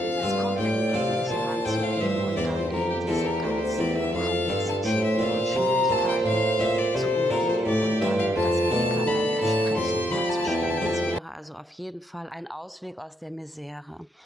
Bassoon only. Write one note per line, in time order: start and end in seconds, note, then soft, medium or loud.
0.00 0.21 F2 medium
0.23 0.61 G2 soft
0.59 0.94 A2 medium
0.94 1.32 C3 soft
1.30 1.65 A#2 medium
1.66 2.01 A2 soft
2.01 2.36 G2 medium
2.37 2.72 E2 soft
2.72 3.07 F2 medium
3.07 3.42 E2 medium
3.43 3.78 D2 medium
3.79 4.13 E2 medium
4.14 4.48 F2 medium
4.49 4.83 G2 medium
4.84 5.19 A2 medium
5.19 5.54 A#2 medium
5.55 5.89 C3 medium
5.89 6.26 A#2 medium
6.24 6.59 A2 medium
6.59 6.94 A#2 medium
6.94 7.29 C3 medium
7.30 7.67 A#2 medium
7.65 8.00 A2 medium
8.01 8.35 G2 medium
8.36 8.70 F2 medium
8.71 9.05 B2 medium
9.06 9.41 D3 medium
9.41 9.75 A2 medium
9.76 10.11 F2 medium
10.11 10.46 F3 medium
10.46 10.81 E2 medium
10.81 11.15 F2 medium